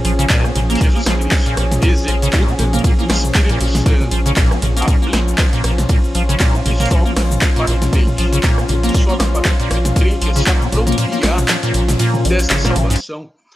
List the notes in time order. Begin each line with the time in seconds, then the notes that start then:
Already playing: F3 C#4 G#4
0.05 A#1 F3, closed hi-hat, open hi-hat
0.19 C#3, closed hi-hat, shaker
0.30 A#2, kick, snare, clap, closed hi-hat, ride, shaker
0.44 C#4, cross-stick, shaker
0.55 A#1 A#2, closed hi-hat, mid tom, open hi-hat
0.70 A#3, snare, open hi-hat, shaker
0.75 closed hi-hat
0.81 A#2, kick, closed hi-hat, ride, shaker
0.95 A#3, shaker
1.06 A#1 F3, cross-stick, snare, closed hi-hat, open hi-hat
1.21 shaker
1.31 kick, snare, clap, closed hi-hat, ride, shaker
1.46 A#2, closed hi-hat, shaker
1.57 A#1 A#2, cross-stick, closed hi-hat, open hi-hat
1.72 snare, closed hi-hat, mid tom, shaker
1.82 A#2, kick, closed hi-hat, ride, shaker
1.98 shaker
2.08 A#1 F3, closed hi-hat, open hi-hat
2.22 C#3, closed hi-hat, shaker
2.33 A#2, kick, snare, clap, closed hi-hat, ride, shaker
2.48 C#4, shaker
2.59 A#1 A#2, closed hi-hat, mid tom, open hi-hat
2.73 A#3, closed hi-hat, mid tom, shaker
2.79 closed hi-hat
2.84 A#2, kick, closed hi-hat, ride, shaker
2.99 A#3, shaker
3.09 A#1 F3, cross-stick, snare, open hi-hat
3.24 mid tom, shaker
3.34 kick, snare, clap, closed hi-hat, ride, shaker
3.49 A#2, closed hi-hat, shaker
3.60 A#1 A#2, closed hi-hat, open hi-hat
3.75 snare, closed hi-hat, mid tom, shaker
3.86 A#2, kick, closed hi-hat, ride, shaker
4.00 mid tom, shaker
4.11 A#1 F3, closed hi-hat, open hi-hat
4.26 C#3, closed hi-hat, shaker
4.36 A#1 A#2, kick, snare, clap, closed hi-hat, ride, shaker
4.51 C#4, cross-stick, shaker
4.62 A#1 A#2, closed hi-hat, mid tom, open hi-hat
4.76 A#3, snare, open hi-hat, shaker
4.82 closed hi-hat
4.88 A#2 F4, kick, closed hi-hat, ride, shaker
5.02 A#3, shaker
5.13 A#1, cross-stick, snare, closed hi-hat, open hi-hat
5.28 shaker
5.38 F3, kick, snare, clap, closed hi-hat, ride, shaker
5.53 A#2, closed hi-hat, shaker
5.64 A#1 A#2, cross-stick, closed hi-hat, open hi-hat
5.78 snare, closed hi-hat, mid tom, shaker
5.89 A#2, kick, closed hi-hat, ride, shaker
6.04 shaker
6.15 A#1 F3, closed hi-hat, open hi-hat
6.29 C#3, closed hi-hat, shaker
6.40 A#2, kick, snare, clap, closed hi-hat, ride, shaker
6.54 C#4, shaker
6.66 A#1 A#2, closed hi-hat, mid tom, open hi-hat
6.80 A#3, closed hi-hat, mid tom, shaker
6.86 closed hi-hat
6.91 A#2, kick, closed hi-hat, ride, shaker
7.05 A#3, shaker
7.16 A#1, cross-stick, snare, open hi-hat
7.31 mid tom, shaker
7.41 F3, kick, snare, clap, closed hi-hat, ride, shaker
7.56 A#2, closed hi-hat, shaker
7.67 A#1 A#2, closed hi-hat, open hi-hat
7.82 snare, closed hi-hat, mid tom, shaker
7.93 A#2, kick, closed hi-hat, ride, shaker
8.07 mid tom, shaker
8.18 A#1 F3, closed hi-hat, open hi-hat
8.33 C#3, closed hi-hat, shaker
8.43 A#2, kick, snare, clap, closed hi-hat, ride, shaker
8.58 C#4, cross-stick, shaker
8.69 A#1 A#2, closed hi-hat, mid tom, open hi-hat
8.83 A#3, snare, open hi-hat, shaker
8.89 closed hi-hat
8.94 A#2, kick, closed hi-hat, ride, shaker
9.09 A#3, shaker
9.20 A#1, cross-stick, snare, closed hi-hat, open hi-hat
9.35 shaker
9.45 F3, kick, snare, clap, closed hi-hat, ride, shaker
9.60 A#2, closed hi-hat, shaker
9.71 A#1 A#2, cross-stick, closed hi-hat, open hi-hat
9.85 snare, closed hi-hat, mid tom, shaker
9.96 A#2, kick, closed hi-hat, ride, shaker
10.11 shaker
10.21 A#1 F3, closed hi-hat, open hi-hat
10.36 C#3, closed hi-hat, shaker
10.46 A#2, kick, snare, clap, closed hi-hat, ride, shaker
10.61 C#4, shaker
10.72 A#1 A#2, closed hi-hat, mid tom, open hi-hat
10.87 A#3, closed hi-hat, mid tom, shaker
10.92 closed hi-hat
10.98 A#2, closed hi-hat, ride, shaker
11.12 A#3, shaker
11.23 A#1, cross-stick, snare, clap, open hi-hat
11.38 mid tom, shaker
11.48 F3, snare, clap, closed hi-hat, ride, shaker
11.63 A#2, closed hi-hat, shaker
11.74 A#1 A#2, closed hi-hat, open hi-hat
11.88 snare, closed hi-hat, mid tom, shaker
11.99 A#2, closed hi-hat, ride, shaker
12.14 mid tom, shaker
12.25 A#1 F3, closed hi-hat, open hi-hat
12.39 closed hi-hat, shaker
12.50 G#1 C#3, snare, clap, closed hi-hat, ride, shaker
12.65 A#2, cross-stick, snare, shaker
12.76 A#1 C#3, closed hi-hat, mid tom, open hi-hat
12.90 G#2, snare, open hi-hat, shaker
12.96 closed hi-hat